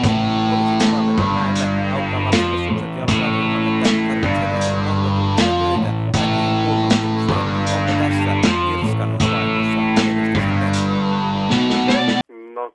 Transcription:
<<
  \new Staff \with { instrumentName = "Lead electric guitar" } { \time 4/4 \key g \major \tempo 4 = 78 r1 | r1 | r1 | r2. r8 d''8 | }
  \new Staff \with { instrumentName = "Distorted electric guitar" } { \clef bass \time 4/4 \key g \major a,4. g,4. f8 a,8 | a,4. g,4. f8 a,8 | a,4. g,4. f8 a,8 | a,4. g,4. b,4 | }
  \new Staff \with { instrumentName = "Fingered electric bass" } { \clef bass \time 4/4 \key g \major a,,4. g,,4. f,8 a,,8 | a,,4. g,,4. f,8 a,,8 | a,,4. g,,4. f,8 a,,8 | a,,4. g,,4. b,,4 | }
  \new DrumStaff \with { instrumentName = "Drums" } \drummode { \time 4/4 <hh bd>4 <hh sn>8 bd8 hh4 <hh sn>4 | <hh bd>4 <hh sn>8 bd8 hh4 <hh sn>4 | <hh bd>4 <hh sn>8 bd8 hh16 sn8. <hh sn>4 | <hh bd>4 <hh sn>8 bd8 hh4 sn16 sn16 sn16 sn16 | }
>>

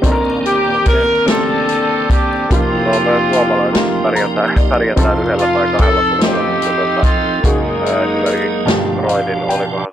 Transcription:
<<
  \new Staff \with { instrumentName = "Horn section" } { \time 6/8 \key f \mixolydian \tempo 4. = 49 << { r8 g'8 bes'8 a'4 g'8 | f'2 r4 | r8 f'8 a'8 g'4 f'8 | ees'2 r4 | } \\ { r4. <c' d'>4. | <bes c'>2 r4 | r4. <c' ees'>4. | <aes bes>2 r4 | } >> }
  \new Staff \with { instrumentName = "Tonewheel organ" } { \time 6/8 \key f \mixolydian << { r2. | r2 g''8 ees''8 | r2. | r2. | } \\ { <ees bes c' d''>2. | <f bes ees' f' g'>2. | <f c' ees' g' a'>2. | <ges bes ees' aes'>4. <b, f g' d''>4. | } >> }
  \new Staff \with { instrumentName = "Upright piano" } { \time 6/8 \key f \mixolydian << { r2. | r2 bes''8 d''8 | r2. | r2 f''8 g''8 | } \\ { <c' d' ees' a' bes'>4. <c' d' g' c''>4. | <bes ees' f' g'>4. <bes ees' f' g'>4. | <c' ees' f' a'>4. <c' ees' f' ces'' c''>4. | <bes ees' ges' aes'>4. <b, f' g' d''>4. | } >> }
  \new Staff \with { instrumentName = "Upright piano" } { \clef bass \time 6/8 \key f \mixolydian <ees, ees>2. | <f,, f,>2. | <f,, f,>2. | <ges,, ges,>4. <g,, g,>4. | }
  \new DrumStaff \with { instrumentName = "Drums" } \drummode { \time 6/8 <hh bd>8 hh8 <hh bd>8 <hh sn>8 hh8 <hh bd>8 | <hh bd>8 hh8 hh8 <hh sn>8 hh8 <hh bd>8 | <hh bd>8 hh8 <hh bd>8 <hh sn>8 hh8 <hh bd>8 | <hh bd>8 hh8 hh8 <hh sn>8 hh8 hh8 | }
>>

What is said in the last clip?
montaa pukua käytät? No me suomalaiset pärjätään, pärjätään yhdellä tai kahdella puvulla, mutta tota, esimerkiksi Freudin, olikohan